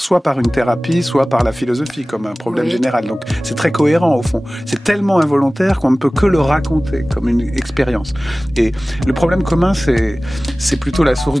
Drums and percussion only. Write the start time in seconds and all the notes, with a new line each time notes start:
0.44 kick, closed hi-hat
0.92 closed hi-hat
1.39 kick, closed hi-hat
1.86 finger snap, closed hi-hat
2.36 closed hi-hat
2.83 closed hi-hat
3.30 kick, closed hi-hat
3.79 closed hi-hat
4.25 kick, closed hi-hat
4.73 finger snap, closed hi-hat
5.22 closed hi-hat
5.69 kick, closed hi-hat
6.16 kick, closed hi-hat
6.65 closed hi-hat
7.11 kick, closed hi-hat
7.58 finger snap, closed hi-hat
8.09 closed hi-hat
8.56 closed hi-hat
9.02 kick, closed hi-hat
9.50 closed hi-hat
9.96 kick, closed hi-hat
10.45 snare, closed hi-hat
10.71 snare
10.93 closed hi-hat, high tom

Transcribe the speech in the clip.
soit par une thérapie, soit par la philosophie comme un problème général. Donc c'est très cohérent au fond. C'est tellement involontaire qu'on ne peut que le raconter comme une expérience. Et le problème commun, c'est c'est plutôt la source